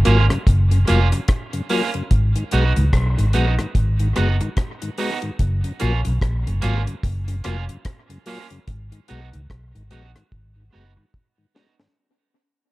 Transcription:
0.05 fingered electric bass G#1, tonewheel organ F#3 A#3 F4, clean electric guitar A#3 C#4 F4, closed hi-hat
0.29 tonewheel organ F#2 C#3, cross-stick, closed hi-hat
0.47 fingered electric bass F#1, kick, closed hi-hat
0.71 tonewheel organ F#2 C#3, closed hi-hat
0.87 fingered electric bass F1, tonewheel organ F#3 A#3 F4, clean electric guitar A#3 C#4 F4, closed hi-hat
1.12 tonewheel organ F#2 C#3, muted clean electric guitar stroke, closed hi-hat
1.28 kick, cross-stick, closed hi-hat
1.53 tonewheel organ F#2 C#3, closed hi-hat
1.69 tonewheel organ F#3 A#3 F4, clean electric guitar A#3 C#4 F4, open hi-hat
1.94 tonewheel organ F#2 C#3, closed hi-hat
2.11 fingered electric bass G#1, kick, closed hi-hat
2.36 tonewheel organ G#2 D#3, closed hi-hat
2.51 fingered electric bass B1, tonewheel organ G#3 B3 F#4, clean electric guitar B3 D#4 F#4, closed hi-hat
2.76 fingered electric bass C#2, tonewheel organ G#2 D#3, closed hi-hat
2.93 fingered electric bass B1, kick, cross-stick, closed hi-hat
3.18 fingered electric bass G#1, tonewheel organ G#2 D#3, closed hi-hat
3.33 fingered electric bass A#1, tonewheel organ G#3 B3 F#4, clean electric guitar B3 D#4 F#4, closed hi-hat
3.58 tonewheel organ G#2 D#3, cross-stick, closed hi-hat
3.75 fingered electric bass G#1, kick, closed hi-hat
3.99 tonewheel organ G#2 D#3, closed hi-hat
4.16 fingered electric bass F#1, tonewheel organ G#3 B3 F#4, clean electric guitar B3 D#4 F#4, cross-stick, closed hi-hat
4.41 tonewheel organ G#2 D#3, muted clean electric guitar stroke, closed hi-hat
4.57 kick, cross-stick, closed hi-hat
4.82 tonewheel organ G#2 D#3, closed hi-hat
4.98 tonewheel organ G#3 B3 F#4, clean electric guitar B3 D#4 F#4, open hi-hat
5.22 tonewheel organ G#2 D#3, closed hi-hat
5.39 fingered electric bass F#1, kick, closed hi-hat
5.64 tonewheel organ F#2 C#3, closed hi-hat
5.80 fingered electric bass A#1, tonewheel organ F#3 A#3 F4, clean electric guitar A#3 C#4 F4, closed hi-hat
6.05 fingered electric bass B1, tonewheel organ F#2 C#3, closed hi-hat
6.21 fingered electric bass A#1, kick, cross-stick, closed hi-hat
6.46 fingered electric bass F#1, tonewheel organ F#2 C#3, closed hi-hat
6.62 fingered electric bass G#1, tonewheel organ F#3 A#3 F4, clean electric guitar A#3 C#4 F4, closed hi-hat
6.87 tonewheel organ F#2 C#3, closed hi-hat
7.03 fingered electric bass F#1, kick, closed hi-hat
7.28 tonewheel organ F#2 C#3, closed hi-hat
7.44 fingered electric bass F1, tonewheel organ F#3 A#3 F4, clean electric guitar A#3 C#4 F4, cross-stick, closed hi-hat
7.69 tonewheel organ F#2 C#3, closed hi-hat
7.85 kick, cross-stick, closed hi-hat
8.09 tonewheel organ F#2 C#3, closed hi-hat
8.26 tonewheel organ F#3 A#3 F4, clean electric guitar A#3 C#4 F4, open hi-hat
8.50 tonewheel organ F#2 C#3, closed hi-hat
8.68 fingered electric bass G#1, kick, closed hi-hat
8.92 tonewheel organ G#2 D#3, closed hi-hat
9.08 fingered electric bass B1, tonewheel organ G#3 B3 F#4, clean electric guitar B3 D#4 F#4, closed hi-hat
9.33 fingered electric bass C#2, tonewheel organ G#2 D#3, closed hi-hat
9.50 fingered electric bass B1, kick, cross-stick, closed hi-hat
9.75 fingered electric bass G#1, tonewheel organ G#2 D#3, closed hi-hat
9.90 fingered electric bass A#1, tonewheel organ G#3 B3 F#4, clean electric guitar B3 D#4 F#4, closed hi-hat
10.15 tonewheel organ G#2 D#3, cross-stick, closed hi-hat
10.32 fingered electric bass G#1, kick
10.56 tonewheel organ G#2 D#3
10.72 fingered electric bass F#1, tonewheel organ G#3 B3 F#4, clean electric guitar B3 D#4 F#4
10.97 tonewheel organ G#2 D#3, muted clean electric guitar stroke
11.14 kick
11.38 tonewheel organ G#2 D#3
11.54 tonewheel organ G#3 B3 F#4, clean electric guitar B3 D#4 F#4, snare
11.79 tonewheel organ G#2 D#3, snare

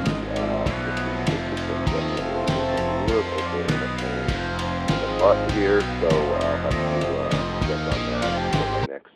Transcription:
0.05 fingered electric bass G#1, overdriven electric guitar G#2 G#3, harmonium D#5, snare, ride
0.36 harmonium F3 A3 D5, ride
0.65 fingered electric bass B1, overdriven electric guitar B2 B3, kick, ride
0.97 ride
1.25 fingered electric bass F1, overdriven electric guitar F2 F3, snare, ride
1.57 ride
1.86 fingered electric bass D#2, overdriven electric guitar D#3 D#4, harmonium F3 A3 C4 D#5, kick, ride
2.16 fingered electric bass F1, overdriven electric guitar F2, harmonium F3 A3 C4 F5, ride
2.47 fingered electric bass F1, overdriven electric guitar F2 F3, harmonium G5, snare, ride
2.67 harmonium A5
2.77 fingered electric bass F1, overdriven electric guitar F2, ride
2.87 harmonium A#5
3.06 fingered electric bass F2, overdriven electric guitar F3 F4, harmonium A#4, kick, ride
3.26 harmonium C5
3.38 ride
3.45 harmonium D5
3.66 fingered electric bass B1, overdriven electric guitar B2 B3, harmonium D#5, snare, ride
3.98 harmonium F5, ride
4.28 fingered electric bass F1, overdriven electric guitar F2 F3, kick, ride
4.57 harmonium F3 C4, ride
4.88 fingered electric bass G#1, overdriven electric guitar G#2 G#3, harmonium F5, snare, ride
5.08 harmonium D#5
5.19 ride
5.27 harmonium F5
5.48 fingered electric bass B1, overdriven electric guitar B2 B3, harmonium G5, kick, ride
5.80 ride
5.87 harmonium F5
6.08 fingered electric bass F1, overdriven electric guitar F2 F3, harmonium F3 A3 C4, snare, ride
6.31 harmonium D#5
6.41 ride
6.70 fingered electric bass D#2, overdriven electric guitar D#3 D#4, harmonium F3 A3 C4 D5, kick, ride
7.01 fingered electric bass F1, overdriven electric guitar F2, harmonium D#5, ride
7.31 fingered electric bass F1, overdriven electric guitar F2 F3, snare, ride
7.62 fingered electric bass D#2, overdriven electric guitar D#3 D#4, harmonium F5, kick, ride
7.92 fingered electric bass A#1, overdriven electric guitar A#2 A#3, harmonium D#5, kick, ride
8.14 harmonium D5
8.22 fingered electric bass F1, overdriven electric guitar F2 F3, transistor combo organ F4, ride
8.32 harmonium C5
8.37 transistor combo organ G4
8.52 fingered electric bass G#1, overdriven electric guitar G#2 G#3, snare, ride
8.82 fingered electric bass D#2, overdriven electric guitar D#3 D#4, transistor combo organ A#4, high tom

